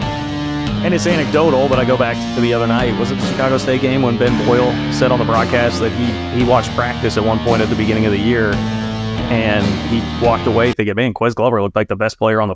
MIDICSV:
0, 0, Header, 1, 4, 480
1, 0, Start_track
1, 0, Tempo, 1063830
1, 8, Time_signature, 4, 2, 24, 8
1, 4842, End_track
2, 0, Start_track
2, 0, Title_t, "Distorted electric guitar"
2, 0, Program_c, 0, 30
2, 9, Note_on_c, 0, 50, 97
2, 9, Note_on_c, 0, 62, 107
2, 294, Note_off_c, 0, 50, 0
2, 294, Note_off_c, 0, 62, 0
2, 302, Note_on_c, 0, 44, 87
2, 306, Note_on_c, 0, 56, 101
2, 773, Note_off_c, 0, 44, 0
2, 775, Note_off_c, 0, 56, 0
2, 777, Note_on_c, 0, 46, 93
2, 783, Note_on_c, 0, 58, 97
2, 1250, Note_off_c, 0, 46, 0
2, 1253, Note_off_c, 0, 58, 0
2, 1263, Note_on_c, 0, 43, 89
2, 1266, Note_on_c, 0, 55, 95
2, 1442, Note_off_c, 0, 43, 0
2, 1444, Note_off_c, 0, 55, 0
2, 1449, Note_on_c, 0, 44, 92
2, 1452, Note_on_c, 0, 56, 93
2, 1922, Note_off_c, 0, 44, 0
2, 1923, Note_off_c, 0, 56, 0
2, 1928, Note_on_c, 0, 38, 95
2, 1932, Note_on_c, 0, 50, 109
2, 2400, Note_off_c, 0, 38, 0
2, 2402, Note_on_c, 0, 41, 89
2, 2403, Note_off_c, 0, 50, 0
2, 2405, Note_on_c, 0, 53, 98
2, 2878, Note_off_c, 0, 41, 0
2, 2880, Note_off_c, 0, 53, 0
2, 2886, Note_on_c, 0, 39, 97
2, 2889, Note_on_c, 0, 51, 112
2, 3840, Note_off_c, 0, 39, 0
2, 3841, Note_off_c, 0, 51, 0
2, 3843, Note_on_c, 0, 45, 98
2, 3846, Note_on_c, 0, 57, 107
2, 4129, Note_off_c, 0, 45, 0
2, 4131, Note_off_c, 0, 57, 0
2, 4140, Note_on_c, 0, 39, 91
2, 4145, Note_on_c, 0, 51, 104
2, 4611, Note_off_c, 0, 39, 0
2, 4613, Note_off_c, 0, 51, 0
2, 4624, Note_on_c, 0, 41, 95
2, 4627, Note_on_c, 0, 53, 103
2, 4842, Note_off_c, 0, 41, 0
2, 4842, Note_off_c, 0, 53, 0
2, 4842, End_track
3, 0, Start_track
3, 0, Title_t, "Picked electric bass"
3, 0, Program_c, 1, 34
3, 7, Note_on_c, 1, 38, 95
3, 284, Note_off_c, 1, 38, 0
3, 303, Note_on_c, 1, 32, 98
3, 764, Note_off_c, 1, 32, 0
3, 777, Note_on_c, 1, 34, 95
3, 1241, Note_off_c, 1, 34, 0
3, 1261, Note_on_c, 1, 31, 89
3, 1433, Note_off_c, 1, 31, 0
3, 1443, Note_on_c, 1, 32, 101
3, 1907, Note_off_c, 1, 32, 0
3, 1927, Note_on_c, 1, 26, 105
3, 2388, Note_off_c, 1, 26, 0
3, 2402, Note_on_c, 1, 29, 100
3, 2866, Note_off_c, 1, 29, 0
3, 2889, Note_on_c, 1, 27, 101
3, 3829, Note_off_c, 1, 27, 0
3, 3848, Note_on_c, 1, 33, 99
3, 4123, Note_off_c, 1, 33, 0
3, 4145, Note_on_c, 1, 27, 95
3, 4604, Note_off_c, 1, 27, 0
3, 4622, Note_on_c, 1, 29, 94
3, 4842, Note_off_c, 1, 29, 0
3, 4842, End_track
4, 0, Start_track
4, 0, Title_t, "Drums"
4, 8, Note_on_c, 9, 36, 104
4, 9, Note_on_c, 9, 46, 66
4, 53, Note_off_c, 9, 36, 0
4, 55, Note_off_c, 9, 46, 0
4, 302, Note_on_c, 9, 36, 108
4, 347, Note_off_c, 9, 36, 0
4, 486, Note_on_c, 9, 46, 63
4, 496, Note_on_c, 9, 38, 118
4, 532, Note_off_c, 9, 46, 0
4, 542, Note_off_c, 9, 38, 0
4, 780, Note_on_c, 9, 36, 112
4, 791, Note_on_c, 9, 38, 33
4, 825, Note_off_c, 9, 36, 0
4, 836, Note_off_c, 9, 38, 0
4, 964, Note_on_c, 9, 46, 56
4, 1009, Note_off_c, 9, 46, 0
4, 1260, Note_on_c, 9, 36, 112
4, 1306, Note_off_c, 9, 36, 0
4, 1446, Note_on_c, 9, 46, 60
4, 1456, Note_on_c, 9, 38, 111
4, 1491, Note_off_c, 9, 46, 0
4, 1501, Note_off_c, 9, 38, 0
4, 1606, Note_on_c, 9, 38, 34
4, 1651, Note_off_c, 9, 38, 0
4, 1927, Note_on_c, 9, 36, 109
4, 1927, Note_on_c, 9, 49, 99
4, 1972, Note_off_c, 9, 36, 0
4, 1972, Note_off_c, 9, 49, 0
4, 2408, Note_on_c, 9, 46, 63
4, 2418, Note_on_c, 9, 38, 108
4, 2454, Note_off_c, 9, 46, 0
4, 2463, Note_off_c, 9, 38, 0
4, 2714, Note_on_c, 9, 38, 33
4, 2759, Note_off_c, 9, 38, 0
4, 2888, Note_on_c, 9, 36, 110
4, 2889, Note_on_c, 9, 46, 57
4, 2933, Note_off_c, 9, 36, 0
4, 2935, Note_off_c, 9, 46, 0
4, 3370, Note_on_c, 9, 46, 66
4, 3380, Note_on_c, 9, 38, 111
4, 3415, Note_off_c, 9, 46, 0
4, 3425, Note_off_c, 9, 38, 0
4, 3527, Note_on_c, 9, 38, 36
4, 3573, Note_off_c, 9, 38, 0
4, 3848, Note_on_c, 9, 36, 113
4, 3848, Note_on_c, 9, 46, 67
4, 3893, Note_off_c, 9, 36, 0
4, 3893, Note_off_c, 9, 46, 0
4, 4142, Note_on_c, 9, 36, 116
4, 4187, Note_off_c, 9, 36, 0
4, 4330, Note_on_c, 9, 46, 62
4, 4340, Note_on_c, 9, 38, 115
4, 4375, Note_off_c, 9, 46, 0
4, 4385, Note_off_c, 9, 38, 0
4, 4622, Note_on_c, 9, 36, 111
4, 4667, Note_off_c, 9, 36, 0
4, 4808, Note_on_c, 9, 46, 57
4, 4842, Note_off_c, 9, 46, 0
4, 4842, End_track
0, 0, End_of_file